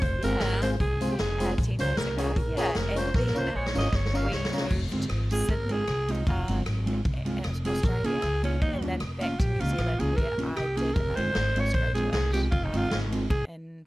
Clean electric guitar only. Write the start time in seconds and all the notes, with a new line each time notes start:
0.22 G#3 C4 F4
0.62 G#3 C4 F4
1.01 G#3 C4 F4
1.40 G#3 C4 F4
1.79 C#4 F4 A#4
2.17 C#4 F4 A#4
2.56 C#4 F4 A#4
2.96 C#4 F4 A#4
3.36 C#4 F4 A#4
3.75 C#4 F4 A#4
3.93 muted clean electric guitar stroke
4.13 C#4 F4 A#4
4.53 C#4 F4 A#4
4.91 G#3 C4 F4
5.31 G#3 C4 F4
5.70 G#3 C4 F4
6.08 G#3 C4 F4
6.48 G#3 C4 F4
6.86 G#3 C4 F4
7.06 muted clean electric guitar stroke
7.25 G#3 C4 F4
7.64 G#3 C4 F4
8.04 A#3 C#4 F4
8.43 A#3 C#4 F4
8.82 A#3 C#4 F4
9.21 A#3 C#4 F4
9.60 A#3 C#4 F4
9.99 A#3 C#4 F4
10.37 A#3 C#4 F4
10.77 A#3 C#4 F4
11.17 G#3 C4 F4
11.56 G#3 C4 F4
11.95 G#3 C4 F4
12.33 G#3 C4 F4
12.73 G#3 C4 F4
13.12 G#3 C4 F4
13.31 muted clean electric guitar stroke